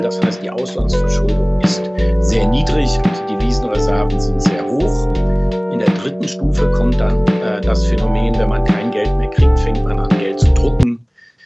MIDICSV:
0, 0, Header, 1, 5, 480
1, 0, Start_track
1, 0, Key_signature, 1, "minor"
1, 0, Tempo, 705882
1, 621, Time_signature, 4, 2, 24, 8
1, 7364, End_track
2, 0, Start_track
2, 0, Title_t, "Vibraphone"
2, 0, Program_c, 0, 11
2, 0, Control_c, 0, 64, 127
2, 0, Note_on_c, 0, 54, 82
2, 0, Note_on_c, 0, 66, 73
2, 0, Note_on_c, 0, 70, 82
2, 0, Note_on_c, 0, 74, 78
2, 0, Note_on_c, 0, 76, 94
2, 518, Note_off_c, 0, 54, 0
2, 523, Note_off_c, 0, 66, 0
2, 528, Note_off_c, 0, 70, 0
2, 537, Note_off_c, 0, 74, 0
2, 542, Note_off_c, 0, 76, 0
2, 585, Note_on_c, 0, 54, 78
2, 598, Note_on_c, 0, 66, 64
2, 609, Note_on_c, 0, 69, 66
2, 623, Note_on_c, 0, 71, 68
2, 630, Control_c, 0, 64, 0
2, 632, Note_on_c, 0, 73, 65
2, 679, Note_on_c, 0, 74, 82
2, 682, Note_off_c, 0, 73, 0
2, 742, Control_c, 0, 64, 127
2, 1036, Note_off_c, 0, 54, 0
2, 1043, Note_off_c, 0, 66, 0
2, 1048, Note_off_c, 0, 69, 0
2, 1055, Note_off_c, 0, 71, 0
2, 1083, Note_off_c, 0, 74, 0
2, 1092, Note_on_c, 0, 54, 69
2, 1101, Note_on_c, 0, 66, 67
2, 1114, Note_on_c, 0, 69, 72
2, 1125, Note_on_c, 0, 71, 62
2, 1136, Note_on_c, 0, 74, 80
2, 1567, Note_on_c, 0, 64, 79
2, 1569, Note_off_c, 0, 71, 0
2, 1577, Note_off_c, 0, 54, 0
2, 1577, Note_on_c, 0, 71, 78
2, 1579, Note_off_c, 0, 74, 0
2, 1581, Note_off_c, 0, 66, 0
2, 1587, Note_off_c, 0, 69, 0
2, 1587, Note_on_c, 0, 74, 67
2, 1591, Control_c, 0, 64, 0
2, 1599, Note_on_c, 0, 78, 76
2, 1607, Note_on_c, 0, 79, 81
2, 1617, Note_on_c, 0, 81, 96
2, 1716, Control_c, 0, 64, 127
2, 2439, Note_off_c, 0, 64, 0
2, 2443, Note_off_c, 0, 71, 0
2, 2449, Note_off_c, 0, 74, 0
2, 2454, Note_off_c, 0, 78, 0
2, 2459, Note_off_c, 0, 79, 0
2, 2464, Note_off_c, 0, 81, 0
2, 2526, Note_on_c, 0, 62, 81
2, 2539, Note_on_c, 0, 69, 69
2, 2549, Note_on_c, 0, 72, 64
2, 2551, Control_c, 0, 64, 0
2, 2562, Note_on_c, 0, 76, 70
2, 2576, Note_on_c, 0, 78, 64
2, 2613, Note_off_c, 0, 78, 0
2, 2618, Note_on_c, 0, 79, 80
2, 2662, Control_c, 0, 64, 127
2, 2967, Note_off_c, 0, 62, 0
2, 2973, Note_off_c, 0, 69, 0
2, 2978, Note_off_c, 0, 72, 0
2, 2985, Note_off_c, 0, 76, 0
2, 3001, Note_on_c, 0, 62, 74
2, 3013, Note_off_c, 0, 79, 0
2, 3014, Note_on_c, 0, 67, 65
2, 3027, Note_on_c, 0, 72, 70
2, 3039, Note_on_c, 0, 76, 63
2, 3471, Note_on_c, 0, 54, 83
2, 3481, Note_on_c, 0, 66, 82
2, 3491, Note_off_c, 0, 62, 0
2, 3493, Note_on_c, 0, 70, 86
2, 3498, Note_off_c, 0, 67, 0
2, 3504, Note_off_c, 0, 72, 0
2, 3506, Note_on_c, 0, 74, 77
2, 3510, Note_off_c, 0, 76, 0
2, 3510, Control_c, 0, 64, 0
2, 3522, Note_on_c, 0, 76, 93
2, 3646, Control_c, 0, 64, 127
2, 4350, Note_off_c, 0, 54, 0
2, 4356, Note_off_c, 0, 66, 0
2, 4362, Note_off_c, 0, 70, 0
2, 4368, Note_off_c, 0, 74, 0
2, 4376, Note_off_c, 0, 76, 0
2, 4451, Note_on_c, 0, 54, 76
2, 4463, Note_on_c, 0, 66, 69
2, 4470, Control_c, 0, 64, 0
2, 4473, Note_on_c, 0, 69, 60
2, 4483, Note_on_c, 0, 71, 66
2, 4498, Note_on_c, 0, 74, 74
2, 4590, Control_c, 0, 64, 127
2, 4889, Note_off_c, 0, 54, 0
2, 4895, Note_off_c, 0, 66, 0
2, 4900, Note_off_c, 0, 69, 0
2, 4905, Note_off_c, 0, 71, 0
2, 4912, Note_off_c, 0, 74, 0
2, 4930, Note_on_c, 0, 54, 70
2, 4943, Note_on_c, 0, 66, 60
2, 4956, Note_on_c, 0, 69, 60
2, 4967, Note_on_c, 0, 71, 66
2, 4979, Note_on_c, 0, 74, 70
2, 5410, Note_on_c, 0, 64, 81
2, 5413, Note_off_c, 0, 71, 0
2, 5415, Note_off_c, 0, 54, 0
2, 5418, Note_off_c, 0, 74, 0
2, 5421, Note_on_c, 0, 71, 73
2, 5422, Note_off_c, 0, 66, 0
2, 5426, Note_on_c, 0, 74, 84
2, 5428, Note_off_c, 0, 69, 0
2, 5430, Control_c, 0, 64, 0
2, 5434, Note_on_c, 0, 78, 72
2, 5448, Note_on_c, 0, 79, 72
2, 5455, Note_on_c, 0, 81, 97
2, 5535, Control_c, 0, 64, 127
2, 6280, Note_off_c, 0, 64, 0
2, 6286, Note_off_c, 0, 71, 0
2, 6288, Note_off_c, 0, 74, 0
2, 6292, Note_off_c, 0, 78, 0
2, 6299, Note_off_c, 0, 79, 0
2, 6303, Note_off_c, 0, 81, 0
2, 6367, Note_on_c, 0, 62, 72
2, 6376, Note_on_c, 0, 69, 64
2, 6389, Note_on_c, 0, 72, 59
2, 6391, Control_c, 0, 64, 0
2, 6401, Note_on_c, 0, 76, 70
2, 6413, Note_on_c, 0, 78, 70
2, 6452, Note_off_c, 0, 78, 0
2, 6454, Note_on_c, 0, 79, 85
2, 6496, Control_c, 0, 64, 127
2, 6807, Note_off_c, 0, 62, 0
2, 6811, Note_off_c, 0, 69, 0
2, 6818, Note_off_c, 0, 72, 0
2, 6824, Note_off_c, 0, 76, 0
2, 6849, Note_on_c, 0, 62, 69
2, 6851, Note_off_c, 0, 79, 0
2, 6862, Note_on_c, 0, 67, 55
2, 6877, Note_on_c, 0, 72, 65
2, 6885, Note_on_c, 0, 76, 58
2, 6896, Note_on_c, 0, 79, 66
2, 7325, Note_on_c, 0, 54, 79
2, 7335, Note_off_c, 0, 62, 0
2, 7335, Note_on_c, 0, 66, 75
2, 7341, Note_off_c, 0, 67, 0
2, 7349, Note_off_c, 0, 72, 0
2, 7349, Control_c, 0, 64, 0
2, 7353, Note_off_c, 0, 76, 0
2, 7359, Note_off_c, 0, 79, 0
2, 7364, Note_off_c, 0, 54, 0
2, 7364, Note_off_c, 0, 66, 0
2, 7364, End_track
3, 0, Start_track
3, 0, Title_t, "Flugelhorn"
3, 0, Program_c, 1, 56
3, 0, Note_on_c, 1, 70, 81
3, 272, Note_off_c, 1, 70, 0
3, 632, Note_on_c, 1, 71, 105
3, 843, Note_off_c, 1, 71, 0
3, 879, Note_on_c, 1, 69, 73
3, 1323, Note_off_c, 1, 69, 0
3, 1353, Note_on_c, 1, 71, 73
3, 1800, Note_off_c, 1, 71, 0
3, 1837, Note_on_c, 1, 67, 95
3, 2522, Note_off_c, 1, 67, 0
3, 2552, Note_on_c, 1, 69, 94
3, 2763, Note_off_c, 1, 69, 0
3, 2794, Note_on_c, 1, 67, 72
3, 3240, Note_off_c, 1, 67, 0
3, 3273, Note_on_c, 1, 70, 82
3, 3720, Note_off_c, 1, 70, 0
3, 3752, Note_on_c, 1, 70, 80
3, 4112, Note_off_c, 1, 70, 0
3, 4478, Note_on_c, 1, 71, 103
3, 4686, Note_off_c, 1, 71, 0
3, 4709, Note_on_c, 1, 69, 77
3, 5158, Note_off_c, 1, 69, 0
3, 5196, Note_on_c, 1, 71, 72
3, 5641, Note_off_c, 1, 71, 0
3, 5683, Note_on_c, 1, 67, 82
3, 6365, Note_off_c, 1, 67, 0
3, 6402, Note_on_c, 1, 69, 100
3, 6608, Note_off_c, 1, 69, 0
3, 6638, Note_on_c, 1, 67, 70
3, 7082, Note_off_c, 1, 67, 0
3, 7115, Note_on_c, 1, 70, 68
3, 7364, Note_off_c, 1, 70, 0
3, 7364, End_track
4, 0, Start_track
4, 0, Title_t, "Sub bass"
4, 0, Program_c, 2, 38
4, 533, Note_on_c, 2, 31, 87
4, 616, Note_off_c, 2, 31, 0
4, 620, Note_on_c, 2, 30, 113
4, 1073, Note_off_c, 2, 30, 0
4, 1344, Note_on_c, 2, 33, 90
4, 1566, Note_off_c, 2, 33, 0
4, 1582, Note_on_c, 2, 28, 94
4, 1805, Note_off_c, 2, 28, 0
4, 1824, Note_on_c, 2, 28, 86
4, 2046, Note_off_c, 2, 28, 0
4, 2307, Note_on_c, 2, 30, 92
4, 2443, Note_off_c, 2, 30, 0
4, 2542, Note_on_c, 2, 26, 96
4, 2995, Note_off_c, 2, 26, 0
4, 3265, Note_on_c, 2, 28, 82
4, 3486, Note_off_c, 2, 28, 0
4, 3506, Note_on_c, 2, 30, 90
4, 3727, Note_off_c, 2, 30, 0
4, 4371, Note_on_c, 2, 31, 83
4, 4455, Note_off_c, 2, 31, 0
4, 4466, Note_on_c, 2, 30, 112
4, 4916, Note_off_c, 2, 30, 0
4, 5190, Note_on_c, 2, 33, 81
4, 5409, Note_off_c, 2, 33, 0
4, 5433, Note_on_c, 2, 28, 106
4, 5651, Note_off_c, 2, 28, 0
4, 5671, Note_on_c, 2, 28, 97
4, 5890, Note_off_c, 2, 28, 0
4, 6153, Note_on_c, 2, 30, 90
4, 6286, Note_off_c, 2, 30, 0
4, 6383, Note_on_c, 2, 26, 109
4, 6835, Note_off_c, 2, 26, 0
4, 7092, Note_on_c, 2, 28, 92
4, 7319, Note_off_c, 2, 28, 0
4, 7364, End_track
5, 0, Start_track
5, 0, Title_t, "Drums"
5, 148, Note_on_c, 9, 42, 82
5, 158, Note_on_c, 9, 38, 113
5, 216, Note_off_c, 9, 42, 0
5, 226, Note_off_c, 9, 38, 0
5, 395, Note_on_c, 9, 42, 75
5, 463, Note_off_c, 9, 42, 0
5, 635, Note_on_c, 9, 42, 75
5, 703, Note_off_c, 9, 42, 0
5, 874, Note_on_c, 9, 42, 60
5, 942, Note_off_c, 9, 42, 0
5, 1109, Note_on_c, 9, 42, 71
5, 1115, Note_on_c, 9, 38, 92
5, 1177, Note_off_c, 9, 42, 0
5, 1183, Note_off_c, 9, 38, 0
5, 1350, Note_on_c, 9, 42, 62
5, 1418, Note_off_c, 9, 42, 0
5, 1588, Note_on_c, 9, 42, 79
5, 1656, Note_off_c, 9, 42, 0
5, 1834, Note_on_c, 9, 42, 60
5, 1902, Note_off_c, 9, 42, 0
5, 2066, Note_on_c, 9, 42, 76
5, 2076, Note_on_c, 9, 38, 110
5, 2134, Note_off_c, 9, 42, 0
5, 2144, Note_off_c, 9, 38, 0
5, 2314, Note_on_c, 9, 42, 73
5, 2382, Note_off_c, 9, 42, 0
5, 2549, Note_on_c, 9, 42, 88
5, 2617, Note_off_c, 9, 42, 0
5, 2788, Note_on_c, 9, 42, 54
5, 2856, Note_off_c, 9, 42, 0
5, 3026, Note_on_c, 9, 42, 77
5, 3032, Note_on_c, 9, 38, 102
5, 3094, Note_off_c, 9, 42, 0
5, 3100, Note_off_c, 9, 38, 0
5, 3266, Note_on_c, 9, 42, 59
5, 3334, Note_off_c, 9, 42, 0
5, 3502, Note_on_c, 9, 42, 77
5, 3570, Note_off_c, 9, 42, 0
5, 3750, Note_on_c, 9, 42, 66
5, 3818, Note_off_c, 9, 42, 0
5, 3986, Note_on_c, 9, 42, 85
5, 3995, Note_on_c, 9, 38, 109
5, 4054, Note_off_c, 9, 42, 0
5, 4063, Note_off_c, 9, 38, 0
5, 4237, Note_on_c, 9, 42, 78
5, 4305, Note_off_c, 9, 42, 0
5, 4471, Note_on_c, 9, 42, 79
5, 4539, Note_off_c, 9, 42, 0
5, 4706, Note_on_c, 9, 42, 57
5, 4774, Note_off_c, 9, 42, 0
5, 4943, Note_on_c, 9, 42, 78
5, 4949, Note_on_c, 9, 38, 102
5, 5011, Note_off_c, 9, 42, 0
5, 5017, Note_off_c, 9, 38, 0
5, 5186, Note_on_c, 9, 42, 54
5, 5254, Note_off_c, 9, 42, 0
5, 5425, Note_on_c, 9, 42, 72
5, 5493, Note_off_c, 9, 42, 0
5, 5671, Note_on_c, 9, 42, 62
5, 5739, Note_off_c, 9, 42, 0
5, 5901, Note_on_c, 9, 42, 74
5, 5911, Note_on_c, 9, 38, 116
5, 5969, Note_off_c, 9, 42, 0
5, 5979, Note_off_c, 9, 38, 0
5, 6153, Note_on_c, 9, 42, 73
5, 6221, Note_off_c, 9, 42, 0
5, 6380, Note_on_c, 9, 36, 113
5, 6388, Note_on_c, 9, 42, 83
5, 6448, Note_off_c, 9, 36, 0
5, 6456, Note_off_c, 9, 42, 0
5, 6630, Note_on_c, 9, 42, 50
5, 6698, Note_off_c, 9, 42, 0
5, 6869, Note_on_c, 9, 42, 64
5, 6876, Note_on_c, 9, 38, 90
5, 6937, Note_off_c, 9, 42, 0
5, 6944, Note_off_c, 9, 38, 0
5, 7086, Note_on_c, 9, 36, 89
5, 7109, Note_on_c, 9, 42, 62
5, 7154, Note_off_c, 9, 36, 0
5, 7177, Note_off_c, 9, 42, 0
5, 7342, Note_on_c, 9, 36, 88
5, 7364, Note_off_c, 9, 36, 0
5, 7364, End_track
0, 0, End_of_file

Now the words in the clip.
Das heißt, die Auslandsverschuldung ist sehr niedrig und die Devisenreserven sind sehr hoch. In der dritten Stufe kommt dann äh, das Phänomen, wenn man kein Geld mehr kriegt, fängt man an, Geld zu drucken.